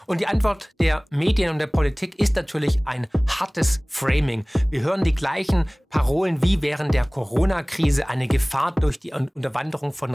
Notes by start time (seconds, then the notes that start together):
0.33 kick
0.80 kick
1.27 kick
1.74 kick
2.21 kick
2.68 kick
3.14 kick
3.61 kick
4.08 kick
4.55 kick
5.02 kick
5.49 kick
5.96 kick
6.43 kick
6.89 kick
7.36 kick
7.83 kick
8.30 kick
8.77 kick